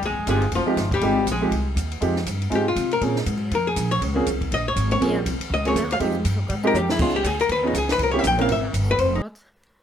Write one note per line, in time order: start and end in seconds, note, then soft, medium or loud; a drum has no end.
0.02 0.11 C2 medium
0.02 0.29 G#4 medium
0.02 kick soft
0.02 ride medium
0.06 0.18 G#1 soft
0.06 0.28 G#3 medium
0.19 0.26 F1 medium
0.27 0.51 G1 medium
0.27 0.40 G#3 medium
0.27 0.52 G#3 medium
0.27 0.41 C4 medium
0.27 0.41 D#4 medium
0.27 0.41 F4 medium
0.27 0.41 G4 medium
0.27 0.52 G#4 medium
0.27 kick soft
0.27 hi-hat pedal medium
0.27 ride medium
0.42 ride soft
0.52 0.65 F1 medium
0.52 0.91 F4 medium
0.52 kick soft
0.52 ride medium
0.56 0.91 F3 medium
0.66 0.76 G#3 medium
0.66 0.76 C4 medium
0.66 0.76 D#4 medium
0.66 0.76 F4 medium
0.66 0.76 G4 medium
0.66 muted upright bass stroke soft
0.77 1.01 G1 medium
0.77 kick soft
0.77 snare soft
0.77 hi-hat pedal medium
0.77 ride medium
0.91 1.26 G3 medium
0.91 1.25 G4 medium
0.91 kick medium
0.91 ride soft
1.01 1.25 G#1 medium
1.01 1.15 G#3 medium
1.01 1.15 C4 medium
1.01 1.15 D#4 medium
1.01 1.15 F4 medium
1.01 1.16 G4 medium
1.01 kick soft
1.01 ride medium
1.26 1.51 A#1 medium
1.26 kick soft
1.26 hi-hat pedal medium
1.26 ride medium
1.31 1.66 G#3 medium
1.31 1.66 G#4 medium
1.41 1.51 G#3 medium
1.41 1.51 C4 medium
1.41 1.51 D#4 medium
1.41 1.51 F4 medium
1.41 1.51 G4 medium
1.51 1.75 C2 medium
1.51 kick soft
1.51 ride medium
1.76 2.00 D#2 medium
1.76 kick soft
1.76 hi-hat pedal medium
1.76 ride medium
1.92 ride soft
2.01 2.26 F2 medium
2.01 2.14 G#3 medium
2.01 2.14 C4 medium
2.01 2.15 D#4 medium
2.01 2.15 F4 medium
2.01 2.15 G4 medium
2.01 kick soft
2.01 ride medium
2.16 snare soft
2.26 2.51 G2 medium
2.26 kick soft
2.26 hi-hat pedal medium
2.26 ride medium
2.42 ride soft
2.50 2.75 G#2 medium
2.50 2.64 G#3 medium
2.50 2.64 C4 medium
2.50 2.64 D#4 medium
2.50 2.64 F4 medium
2.50 2.65 G#4 medium
2.50 kick soft
2.50 ride medium
2.55 2.68 G4 medium
2.68 2.90 F4 medium
2.76 3.00 C3 medium
2.76 kick soft
2.76 hi-hat pedal soft
2.76 ride medium
2.91 3.02 A#4 medium
2.91 ride soft
3.01 3.25 A#2 medium
3.01 3.14 A#3 medium
3.01 3.14 C4 medium
3.01 3.14 C#4 medium
3.01 3.15 F4 medium
3.01 3.15 G#4 medium
3.01 kick soft
3.01 ride medium
3.16 snare soft
3.26 3.50 G#2 medium
3.26 kick soft
3.26 hi-hat pedal soft
3.26 ride medium
3.51 3.75 F2 medium
3.51 3.67 A#4 medium
3.51 kick soft
3.51 ride medium
3.67 3.90 G#4 medium
3.76 4.00 A#1 medium
3.76 kick soft
3.76 hi-hat pedal medium
3.76 ride medium
3.91 4.01 C#5 medium
3.91 ride soft
4.02 4.25 C#2 medium
4.02 kick soft
4.02 ride medium
4.15 4.24 A#3 medium
4.15 4.25 C4 medium
4.15 4.25 C#4 medium
4.15 4.25 F4 medium
4.15 4.25 G#4 medium
4.26 4.50 C2 medium
4.26 kick soft
4.26 hi-hat pedal medium
4.26 ride medium
4.41 kick soft
4.41 ride soft
4.51 4.75 A#1 medium
4.51 4.67 D#5 medium
4.51 kick soft
4.51 ride medium
4.68 4.90 C#5 medium
4.76 5.00 G#1 medium
4.76 kick soft
4.76 hi-hat pedal medium
4.76 ride medium
4.91 5.01 C#5 medium
4.91 ride soft
5.00 5.25 A#1 medium
5.00 5.14 A#3 medium
5.00 5.14 C4 medium
5.00 5.14 C#4 medium
5.00 5.14 F4 medium
5.00 5.14 G#4 medium
5.00 kick soft
5.00 ride medium
5.26 5.39 C2 medium
5.26 kick soft
5.26 hi-hat pedal medium
5.26 ride medium
5.40 muted upright bass stroke soft
5.40 ride medium
5.50 5.74 C#2 medium
5.50 5.66 D#5 medium
5.50 kick soft
5.65 5.74 A#3 medium
5.65 5.74 C4 medium
5.65 5.75 C#4 medium
5.65 5.75 F4 medium
5.65 5.75 G#4 medium
5.65 5.90 C#5 medium
5.65 ride soft
5.75 5.99 D#2 medium
5.75 kick soft
5.75 hi-hat pedal soft
5.75 ride medium
5.91 5.98 F5 medium
5.91 ride medium
5.99 6.24 F2 medium
5.99 6.13 G#3 medium
5.99 6.13 C4 medium
5.99 6.14 D#4 medium
5.99 6.14 F4 medium
5.99 6.14 G4 medium
5.99 kick soft
5.99 ride medium
6.25 6.49 G2 medium
6.25 kick soft
6.25 hi-hat pedal medium
6.25 ride medium
6.49 6.73 G#2 medium
6.49 kick soft
6.49 ride medium
6.63 6.73 G#3 medium
6.63 6.73 C4 medium
6.63 6.74 D#4 medium
6.63 6.73 F4 medium
6.63 6.74 G4 medium
6.63 6.76 A#4 medium
6.73 6.98 F2 medium
6.73 6.90 G4 medium
6.73 hi-hat pedal medium
6.73 mid tom soft
6.89 7.00 E4 medium
6.89 snare medium
6.98 7.23 C#2 medium
6.98 7.12 B3 medium
6.98 7.13 C#4 medium
6.98 7.13 D#4 medium
6.98 7.13 F4 medium
6.98 7.15 F4 medium
6.98 7.13 G#4 medium
6.98 kick medium
6.98 crash medium
7.16 7.25 G4 medium
7.24 7.48 D2 medium
7.24 7.40 G#4 medium
7.24 kick soft
7.24 hi-hat pedal medium
7.24 ride medium
7.39 7.50 A#4 medium
7.39 ride soft
7.49 7.73 D#2 medium
7.49 7.65 B4 medium
7.49 kick soft
7.49 ride medium
7.63 7.72 B3 medium
7.63 7.73 C#4 medium
7.63 7.73 D#4 medium
7.63 7.73 F4 medium
7.63 7.73 G#4 medium
7.67 7.75 D#4 soft
7.73 7.98 C#2 medium
7.73 kick soft
7.73 hi-hat pedal medium
7.73 ride medium
7.78 7.90 G#4 medium
7.89 8.00 B4 loud
7.89 snare medium
7.89 ride soft
7.98 8.23 C2 medium
7.98 kick soft
7.98 ride medium
8.03 8.09 A#4 medium
8.11 8.22 A#3 medium
8.11 8.22 C4 medium
8.11 8.23 C#4 medium
8.11 8.23 E4 medium
8.11 8.23 G4 medium
8.11 8.19 C#5 medium
8.19 8.25 E5 medium
8.24 8.48 A#1 medium
8.24 8.40 G5 loud
8.24 kick soft
8.24 hi-hat pedal medium
8.24 ride medium
8.38 8.47 A#3 medium
8.38 8.47 C4 medium
8.38 8.48 C#4 medium
8.38 8.48 E4 medium
8.38 8.48 A#4 medium
8.38 8.50 F5 loud
8.38 ride soft
8.48 8.73 G#1 medium
8.48 8.60 E5 medium
8.48 kick soft
8.48 ride medium
8.73 8.98 G1 medium
8.73 kick soft
8.73 hi-hat pedal medium
8.73 ride medium
8.91 9.00 B4 loud
8.98 9.22 F1 medium
8.98 9.14 C5 medium
8.98 kick soft
8.98 ride medium
9.15 9.22 D#4 soft